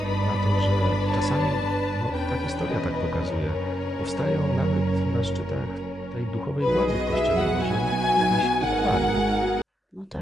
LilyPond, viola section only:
\new Staff \with { instrumentName = "Viola section" } { \time 3/4 \key fis \mixolydian \tempo 4 = 57 d''4 cis''8 b'8 b'4 | ais'2~ ais'8 r8 | <fis dis'>16 <b fis'>16 <fis dis'>16 <b fis'>16 <fis dis'>16 <b fis'>16 <fis dis'>16 <b fis'>16 <gis dis'>16 <b fis'>16 <gis dis'>16 <b fis'>16 | }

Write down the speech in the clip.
na to że czasami no, ta historia tak pokazuje. Powstają nawet na szczytach tej duchowej władzy w Kościele Bożym jakieś układy No tak.